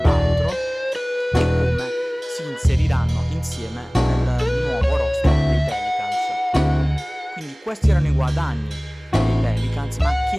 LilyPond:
<<
  \new Staff \with { instrumentName = "Electric slide guitar" } { \time 12/8 \key e \dorian \tempo 4. = 46 d''8 c''8 b'2 r2 b'8 cis''8 | e''8 fis''2 r2. fis''8 | }
  \new Staff \with { instrumentName = "Clean electric guitar" } { \time 12/8 \key e \dorian <e gis d' fis'>8 r4 <e gis d' fis'>8 r2 r8 <e gis d' fis'>8 r4 | <d c' e' fis'>8 r4 <d c' e' fis'>8 r2 r8 <d c' e' fis'>8 r4 | }
  \new Staff \with { instrumentName = "Fingered electric bass" } { \clef bass \time 12/8 \key e \dorian e,,8 r4 e,,8 r4 e,,4. b,,4. | d,8 r4 d,8 r4 d,4. a,,4. | }
  \new DrumStaff \with { instrumentName = "Drums" } \drummode { \time 12/8 <bd cymr>8 cymr8 cymr8 <cymr sn>8 cymr8 cymr8 <bd cymr>8 cymr8 cymr8 <cymr sn>8 cymr8 <bd cymr>8 | <bd cymr>8 cymr8 cymr8 <cymr sn>8 cymr8 cymr8 <bd cymr>8 cymr8 cymr8 <cymr sn>8 cymr8 <bd cymr>8 | }
>>